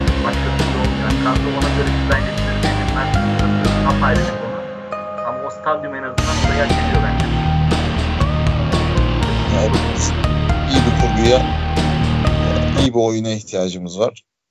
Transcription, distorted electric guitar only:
0.07 C#3 G#3 C#4
1.10 C#3 G#3 C#4
2.12 G#2 D#3 G#3
3.14 G#2 D#3 G#3
6.18 D#2 A#2 D#3
6.43 A#2 D#3
6.68 D#2 A#2 D#3
6.93 A#2 D#3
7.18 D#2 A#2 D#3
7.44 A#2 D#3
7.68 D#2 A#2 D#3
7.94 A#2 D#3
8.19 D#2 A#2 D#3
8.45 A#2 D#3
8.71 D#2 A#2 D#3
8.96 A#2 D#3
9.22 D#2 A#2 D#3
9.47 A#2 D#3
9.72 D#2 A#2 D#3
9.98 A#2 D#3
10.23 D#2 A#2 D#3
10.48 A#2 D#3
10.74 D#2 A#2 D#3
11.00 A#2 D#3
11.24 D#2 A#2 D#3
11.51 A#2 D#3
11.76 D#2 A#2 D#3
12.01 A#2 D#3
12.26 D#2 A#2 D#3
12.51 A#2 D#3
12.76 D#2 A#2 D#3

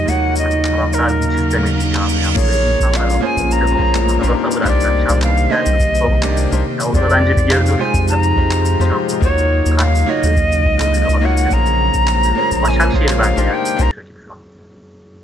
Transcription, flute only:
Already playing: D#5
0.09 F#5
0.38 D#5
0.94 A#4
2.39 C#5
2.96 F5
3.25 G#5
3.52 A#5
4.67 D5
5.23 F5
5.51 D#5
6.94 D5
7.52 F5
7.80 G#5
8.09 A#5
9.22 C#5
9.81 F5
10.09 D#5
11.25 F#5
11.53 A#5
12.68 G#5
12.95 F5
13.53 G5
13.82 A#5

